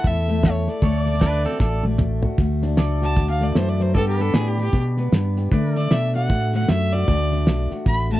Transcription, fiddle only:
0, 0, Header, 1, 2, 480
1, 0, Start_track
1, 0, Key_signature, 2, "major"
1, 0, Tempo, 391389
1, 1009, Time_signature, 4, 2, 24, 8
1, 10047, End_track
2, 0, Start_track
2, 0, Title_t, "Fiddle"
2, 0, Program_c, 0, 110
2, 83, Note_on_c, 0, 76, 89
2, 558, Note_on_c, 0, 73, 81
2, 576, Note_off_c, 0, 76, 0
2, 723, Note_off_c, 0, 73, 0
2, 723, Note_on_c, 0, 73, 58
2, 837, Note_on_c, 0, 74, 85
2, 855, Note_off_c, 0, 73, 0
2, 2456, Note_off_c, 0, 74, 0
2, 3716, Note_on_c, 0, 81, 90
2, 4033, Note_off_c, 0, 81, 0
2, 4042, Note_on_c, 0, 77, 89
2, 4212, Note_on_c, 0, 74, 77
2, 4230, Note_off_c, 0, 77, 0
2, 4373, Note_on_c, 0, 72, 82
2, 4392, Note_off_c, 0, 74, 0
2, 4528, Note_on_c, 0, 74, 81
2, 4546, Note_off_c, 0, 72, 0
2, 4683, Note_on_c, 0, 72, 91
2, 4702, Note_off_c, 0, 74, 0
2, 4837, Note_off_c, 0, 72, 0
2, 4844, Note_on_c, 0, 69, 93
2, 4995, Note_off_c, 0, 69, 0
2, 5002, Note_on_c, 0, 67, 87
2, 5167, Note_on_c, 0, 69, 94
2, 5185, Note_off_c, 0, 67, 0
2, 5325, Note_on_c, 0, 68, 85
2, 5344, Note_off_c, 0, 69, 0
2, 5492, Note_on_c, 0, 67, 80
2, 5510, Note_off_c, 0, 68, 0
2, 5645, Note_off_c, 0, 67, 0
2, 5655, Note_on_c, 0, 67, 88
2, 5902, Note_off_c, 0, 67, 0
2, 7068, Note_on_c, 0, 74, 96
2, 7258, Note_on_c, 0, 76, 98
2, 7277, Note_off_c, 0, 74, 0
2, 7537, Note_off_c, 0, 76, 0
2, 7544, Note_on_c, 0, 78, 95
2, 8008, Note_off_c, 0, 78, 0
2, 8029, Note_on_c, 0, 78, 83
2, 8203, Note_on_c, 0, 76, 92
2, 8222, Note_off_c, 0, 78, 0
2, 8493, Note_on_c, 0, 74, 110
2, 8512, Note_off_c, 0, 76, 0
2, 9428, Note_off_c, 0, 74, 0
2, 9647, Note_on_c, 0, 83, 105
2, 9953, Note_off_c, 0, 83, 0
2, 9960, Note_on_c, 0, 81, 92
2, 10047, Note_off_c, 0, 81, 0
2, 10047, End_track
0, 0, End_of_file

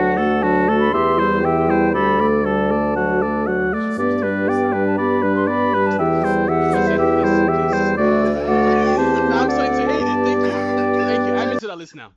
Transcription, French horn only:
0, 0, Header, 1, 2, 480
1, 0, Start_track
1, 0, Key_signature, 1, "major"
1, 0, Tempo, 506329
1, 1845, Time_signature, 4, 2, 24, 8
1, 4260, Tempo, 498753
1, 8580, Tempo, 513259
1, 11017, End_track
2, 0, Start_track
2, 0, Title_t, "French horn"
2, 0, Program_c, 0, 60
2, 0, Note_on_c, 0, 54, 45
2, 175, Note_on_c, 0, 57, 46
2, 189, Note_off_c, 0, 54, 0
2, 417, Note_on_c, 0, 54, 52
2, 431, Note_off_c, 0, 57, 0
2, 648, Note_on_c, 0, 57, 45
2, 662, Note_off_c, 0, 54, 0
2, 877, Note_off_c, 0, 57, 0
2, 883, Note_on_c, 0, 52, 43
2, 1120, Note_on_c, 0, 55, 37
2, 1134, Note_off_c, 0, 52, 0
2, 1362, Note_on_c, 0, 52, 42
2, 1377, Note_off_c, 0, 55, 0
2, 1601, Note_on_c, 0, 55, 37
2, 1616, Note_off_c, 0, 52, 0
2, 1834, Note_off_c, 0, 55, 0
2, 1840, Note_on_c, 0, 55, 46
2, 2080, Note_on_c, 0, 57, 38
2, 2094, Note_off_c, 0, 55, 0
2, 2323, Note_on_c, 0, 55, 41
2, 2337, Note_off_c, 0, 57, 0
2, 2573, Note_on_c, 0, 57, 35
2, 2587, Note_off_c, 0, 55, 0
2, 2811, Note_off_c, 0, 57, 0
2, 2817, Note_on_c, 0, 54, 35
2, 3063, Note_on_c, 0, 57, 31
2, 3077, Note_off_c, 0, 54, 0
2, 3306, Note_on_c, 0, 54, 29
2, 3320, Note_off_c, 0, 57, 0
2, 3545, Note_on_c, 0, 57, 32
2, 3559, Note_off_c, 0, 54, 0
2, 3779, Note_off_c, 0, 57, 0
2, 3785, Note_on_c, 0, 59, 40
2, 4024, Note_on_c, 0, 55, 34
2, 4038, Note_off_c, 0, 59, 0
2, 4257, Note_on_c, 0, 59, 38
2, 4271, Note_off_c, 0, 55, 0
2, 4495, Note_on_c, 0, 55, 34
2, 4509, Note_off_c, 0, 59, 0
2, 4732, Note_off_c, 0, 55, 0
2, 4737, Note_on_c, 0, 59, 38
2, 4976, Note_on_c, 0, 55, 33
2, 4990, Note_off_c, 0, 59, 0
2, 5215, Note_on_c, 0, 59, 37
2, 5229, Note_off_c, 0, 55, 0
2, 5462, Note_on_c, 0, 55, 35
2, 5477, Note_off_c, 0, 59, 0
2, 5694, Note_off_c, 0, 55, 0
2, 5700, Note_on_c, 0, 52, 46
2, 5938, Note_on_c, 0, 55, 41
2, 5952, Note_off_c, 0, 52, 0
2, 6179, Note_on_c, 0, 52, 44
2, 6193, Note_off_c, 0, 55, 0
2, 6426, Note_on_c, 0, 55, 40
2, 6440, Note_off_c, 0, 52, 0
2, 6658, Note_off_c, 0, 55, 0
2, 6664, Note_on_c, 0, 52, 45
2, 6904, Note_on_c, 0, 55, 45
2, 6918, Note_off_c, 0, 52, 0
2, 7139, Note_on_c, 0, 52, 42
2, 7154, Note_off_c, 0, 55, 0
2, 7378, Note_on_c, 0, 55, 44
2, 7393, Note_off_c, 0, 52, 0
2, 7611, Note_off_c, 0, 55, 0
2, 7616, Note_on_c, 0, 57, 53
2, 7966, Note_off_c, 0, 57, 0
2, 8100, Note_on_c, 0, 57, 59
2, 8567, Note_off_c, 0, 57, 0
2, 8573, Note_on_c, 0, 60, 51
2, 9043, Note_off_c, 0, 60, 0
2, 9052, Note_on_c, 0, 60, 40
2, 9523, Note_off_c, 0, 60, 0
2, 9535, Note_on_c, 0, 59, 41
2, 10008, Note_off_c, 0, 59, 0
2, 10017, Note_on_c, 0, 59, 42
2, 11017, Note_off_c, 0, 59, 0
2, 11017, End_track
0, 0, End_of_file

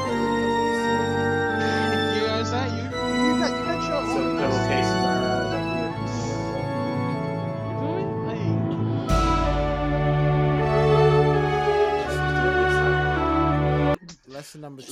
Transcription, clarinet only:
0, 0, Header, 1, 2, 480
1, 0, Start_track
1, 0, Tempo, 710900
1, 55, Time_signature, 4, 2, 24, 8
1, 1976, Tempo, 735294
1, 2936, Tempo, 760456
1, 3896, Tempo, 800000
1, 5336, Tempo, 762389
1, 6776, Tempo, 729040
1, 8975, End_track
2, 0, Start_track
2, 0, Title_t, "Clarinet"
2, 0, Program_c, 0, 71
2, 0, Note_on_c, 0, 72, 115
2, 61, Note_on_c, 0, 70, 90
2, 71, Note_off_c, 0, 72, 0
2, 1012, Note_on_c, 0, 69, 88
2, 1023, Note_off_c, 0, 70, 0
2, 1730, Note_off_c, 0, 69, 0
2, 1966, Note_on_c, 0, 71, 94
2, 2451, Note_on_c, 0, 64, 85
2, 2461, Note_off_c, 0, 71, 0
2, 2937, Note_on_c, 0, 66, 94
2, 2946, Note_off_c, 0, 64, 0
2, 3653, Note_on_c, 0, 64, 73
2, 3663, Note_off_c, 0, 66, 0
2, 3900, Note_on_c, 0, 61, 74
2, 3909, Note_off_c, 0, 64, 0
2, 5339, Note_off_c, 0, 61, 0
2, 5820, Note_on_c, 0, 74, 84
2, 7717, Note_off_c, 0, 74, 0
2, 7745, Note_on_c, 0, 74, 81
2, 8975, Note_off_c, 0, 74, 0
2, 8975, End_track
0, 0, End_of_file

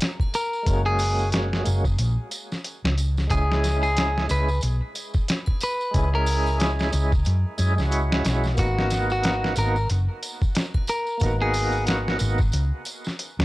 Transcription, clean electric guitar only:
0, 0, Header, 1, 2, 480
1, 0, Start_track
1, 0, Key_signature, 5, "minor"
1, 0, Tempo, 659341
1, 486, Time_signature, 4, 2, 24, 8
1, 9787, End_track
2, 0, Start_track
2, 0, Title_t, "Clean electric guitar"
2, 0, Program_c, 0, 27
2, 255, Note_on_c, 0, 70, 81
2, 588, Note_off_c, 0, 70, 0
2, 624, Note_on_c, 0, 68, 89
2, 935, Note_off_c, 0, 68, 0
2, 2409, Note_on_c, 0, 68, 98
2, 2745, Note_off_c, 0, 68, 0
2, 2787, Note_on_c, 0, 68, 85
2, 3096, Note_off_c, 0, 68, 0
2, 3137, Note_on_c, 0, 71, 83
2, 3351, Note_off_c, 0, 71, 0
2, 4102, Note_on_c, 0, 71, 80
2, 4432, Note_off_c, 0, 71, 0
2, 4477, Note_on_c, 0, 70, 84
2, 4781, Note_off_c, 0, 70, 0
2, 6254, Note_on_c, 0, 66, 92
2, 6587, Note_off_c, 0, 66, 0
2, 6637, Note_on_c, 0, 66, 80
2, 6942, Note_off_c, 0, 66, 0
2, 6978, Note_on_c, 0, 70, 82
2, 7192, Note_off_c, 0, 70, 0
2, 7931, Note_on_c, 0, 70, 89
2, 8266, Note_off_c, 0, 70, 0
2, 8311, Note_on_c, 0, 68, 84
2, 8618, Note_off_c, 0, 68, 0
2, 9787, End_track
0, 0, End_of_file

